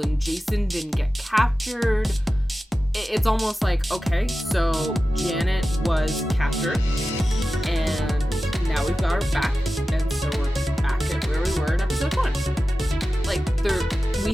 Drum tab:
CC |----------------|----------------|----------------|----------------|
HH |x-oxx-oxx-oxx-ox|x-oxx-oxx-oxx-ox|x-oxx-oxx-oxx-ox|x-oxxxoxx-oxx-ox|
CP |----------------|----------------|----------------|----------------|
BD |o---o---o---o---|o-o-o---o---o---|o---o---o---o---|o-o-o---o---o---|

CC |x---------------|----------------|----------------|----------------|
HH |xxoxxxoxxxoxxxox|xxoxxxoxxxoxxxox|xxoxxxoxxxoxxxox|xxoxxxoxxxoxxxox|
CP |----x-------x---|----x-------x---|----x-------x---|----x-------x---|
BD |o---o---o---o---|o-o-o---o---o---|o---o---o---o---|o-o-o---o---o---|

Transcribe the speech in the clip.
and jason didn't get captured it's almost like okay so janet was captured and now we've got her back and so we're back at where we were in episode one like there we